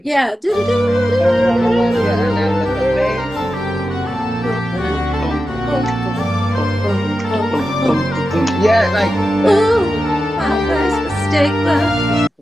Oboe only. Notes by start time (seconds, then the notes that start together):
0.53 D5
0.88 C5
1.25 A#4
1.60 A4
1.77 A#4
1.95 C5
2.30 A#4
2.48 A4
2.65 G4
3.01 C5
3.18 A#4
3.37 A4
3.53 G4
3.90 F#4
4.07 A4
4.43 G4
4.78 F#4
5.13 A4
5.31 G4
5.48 F#4
5.83 A4
6.19 D5
6.55 C5
6.89 A#4
7.24 A4
7.42 A#4
7.60 D5
7.94 C5
8.12 A#4
8.30 A4
8.65 D5
8.83 C5
9.00 A#4
9.18 A4
9.53 G4
9.70 A#4
10.06 A4
10.40 G4
10.76 A#4
10.92 A4
11.10 G4
11.44 A#4
11.80 F5
12.14 E5